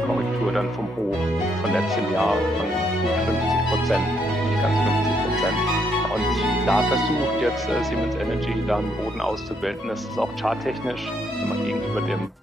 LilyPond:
<<
  \new Staff \with { instrumentName = "Violin section" } { \time 2/4 \key e \major \tempo 4 = 118 b'4. r8 | e''8 fis''8 gis''8 fis''8 | e''16 dis''8 e''16 fis''8. e''16 | gis''8 a''8 b''8 a''8 |
gis''16 fis''8 gis''16 a''8. gis''16 | a''16 b''8 cis'''16 dis'''8 cis'''8 | b''8 a''8 b''4 | e''8 fis''8 gis''8 e''8 |
b'4 b''8 dis'''8 | e'''8 b''8 cis'''8 b''8 | a''4 cis'''8 dis'''8 | e'''8 b''8 cis'''8 a''8 | }
  \new Staff \with { instrumentName = "Violin section" } { \time 2/4 \key e \major b4. r8 | b'8 dis''8 e''8 dis''8 | cis''16 b'8 cis''16 dis''8. cis''16 | e''8 fis''8 gis''8 fis''8 |
e''16 dis''8 e''16 fis''8. e''16 | fis''16 gis''8 a''16 b''8 a''8 | fis''8 fis''8 fis''4 | cis''8 dis''8 e''8 cis''8 |
gis'4 b'8 dis''8 | e''8 b'8 cis''8 b'8 | a'4 cis''8 dis''8 | e''8 b'8 cis''8 a'8 | }
  \new Staff \with { instrumentName = "Cello section" } { \time 2/4 \key e \major b,4. r8 | gis'4 b'4 | a'4 fis'4 | e'4 gis'4 |
b'4 e'4 | fis'4 fis'4 | gis'4 fis'8 dis'8 | e'2 |
gis'4. r8 | e,4 gis,4 | a,2 | gis,4 a,4 | }
  \new Staff \with { instrumentName = "Viola section" } { \time 2/4 \key e \major << { dis'4. r8 | e8 fis8 gis8 fis8 | e16 dis8 e16 fis8. e16 | e'16 gis'16 e'16 gis'16 e'16 gis'16 e'16 gis'16 |
e'16 gis'16 e'16 gis'16 e'16 gis'16 e'16 gis'16 | e'16 fis'16 e'16 fis'16 e'16 fis'16 e'16 fis'16 | dis'16 fis'16 dis'16 fis'16 dis'16 fis'16 dis'16 fis'16 | e'16 cis'16 e'16 cis'16 e'16 cis'16 e'16 cis'16 |
e'16 gis'16 e'16 gis'16 dis'16 fis'16 dis'16 fis'16 | e'2 | e'8 dis'8 cis'4 | e'4 fis'4 | } \\ { fis4. r8 | r2 | r2 | gis16 b16 gis16 b16 gis16 b16 gis16 b16 |
gis16 b16 gis16 b16 gis16 b16 gis16 b16 | e16 fis16 e16 fis16 e16 fis16 e16 fis16 | b16 a16 b16 a16 b16 a16 b16 a16 | e16 gis16 e16 gis16 e16 gis16 e16 gis16 |
b16 gis16 b16 gis16 dis16 fis16 dis16 fis16 | gis4 b4 | cis'4 e'4 | b4 cis'4 | } >> }
  \new Staff \with { instrumentName = "Double bass section" } { \clef bass \time 2/4 \key e \major b,,4. r8 | e,8 fis,8 gis,8 fis,8 | e,16 dis,8 e,16 fis,8. e,16 | e,,2 |
gis,,2 | a,,2 | b,,2 | cis,2 |
b,,4. r8 | e,,4 gis,,4 | a,,2 | gis,,4 a,,4 | }
>>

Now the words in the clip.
Korrektur dann vom Hoch von letztem Jahr von gut 50 Prozent, nicht ganz 50 Prozent. Und da versucht jetzt äh, Siemens Energy da einen Boden auszubilden. Das ist auch charttechnisch, wenn man gegenüber dem